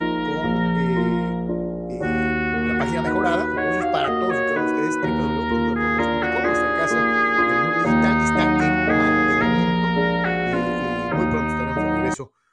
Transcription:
0.00 0.40 A#1 soft
0.00 0.47 A#3 soft
0.00 0.40 D#4 soft
0.00 0.47 F4 soft
0.00 1.49 A#4 medium
0.44 1.96 A#1 soft
0.96 1.44 A#3 soft
0.96 1.44 F4 soft
1.48 1.97 D4 soft
1.48 1.97 F4 soft
2.01 4.98 D#2 soft
2.01 2.82 F#4 medium
2.53 3.01 A#3 soft
2.53 3.01 F#4 soft
2.81 3.08 A#4 medium
3.04 3.51 D#4 soft
3.04 3.52 F#4 soft
3.04 3.59 B4 medium
3.56 4.02 D#4 soft
3.56 4.02 F#4 soft
3.56 3.83 C#5 medium
3.81 4.06 F5 medium
4.05 4.51 A#3 soft
4.05 4.51 F#4 soft
4.05 4.32 D#5 medium
4.30 4.57 C#5 medium
4.56 4.99 D#4 soft
4.56 4.99 F#4 soft
4.56 5.05 B4 medium
5.03 7.81 D#2 soft
5.03 5.74 A#4 medium
5.51 5.94 A#3 soft
5.51 5.94 F4 soft
5.76 6.01 G#4 medium
5.98 6.40 D4 soft
5.98 6.40 F4 soft
5.98 6.24 A#4 medium
6.23 6.46 F#4 medium
6.44 6.85 D4 soft
6.44 6.86 F4 soft
6.44 7.85 G#4 medium
6.90 7.33 A#3 soft
6.90 7.33 F4 soft
7.37 7.81 D4 soft
7.37 7.82 F4 soft
7.84 9.36 D#2 medium
7.84 8.62 D#4 medium
8.35 8.83 F#3 soft
8.35 8.83 D#4 soft
8.60 8.91 F#4 medium
8.87 9.37 A#3 soft
8.87 9.37 D#4 soft
8.87 9.43 G#4 medium
9.40 11.08 A#1 soft
9.40 10.26 A#4 medium
9.95 10.49 G#3 soft
9.95 10.49 D4 soft
10.25 10.55 F#4 medium
10.52 11.08 B3 soft
10.52 11.09 D4 soft
10.52 11.14 F4 soft
11.12 12.14 D#2 soft
11.12 12.14 D#4 soft
11.76 12.14 F#3 soft
11.76 12.14 D#4 soft

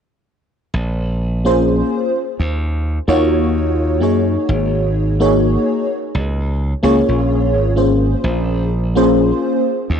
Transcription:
0.74 1.81 A#1 medium
1.45 2.11 A#3 medium
1.45 2.12 C#4 medium
1.45 2.12 F4 medium
1.45 2.12 G#4 medium
1.45 2.12 C5 loud
2.40 2.98 D#2 medium
3.07 4.02 D#2 medium
3.07 3.96 A#3 medium
3.07 3.97 D#4 medium
3.07 3.97 F4 medium
3.07 3.97 F#4 medium
3.07 3.97 C#5 loud
4.00 4.36 F#2 medium
4.00 5.14 A#3 medium
4.00 5.15 D#4 medium
4.00 5.15 F#4 medium
4.00 5.15 G#4 medium
4.00 5.16 C#5 medium
4.49 5.56 G#1 loud
5.20 5.86 A#3 loud
5.20 5.87 D#4 medium
5.20 5.87 F#4 medium
5.20 5.87 G#4 medium
5.20 5.87 C#5 loud
6.15 6.73 C#2 medium
6.83 7.01 C#2 medium
6.83 7.72 A#3 loud
6.83 7.72 C#4 medium
6.83 7.72 F4 medium
6.83 7.72 G#4 medium
6.83 7.72 C#5 loud
7.08 7.55 A#1 medium
7.55 8.14 G#1 medium
7.76 8.70 A#3 medium
7.76 8.71 C#4 medium
7.76 8.71 F4 medium
7.76 8.71 G#4 medium
7.76 8.71 C5 medium
8.24 9.31 A#1 loud
8.95 9.62 A#3 loud
8.95 9.62 C#4 medium
8.95 9.62 F4 medium
8.95 9.62 G#4 medium
8.95 9.62 C5 loud
9.90 10.00 D#2 medium

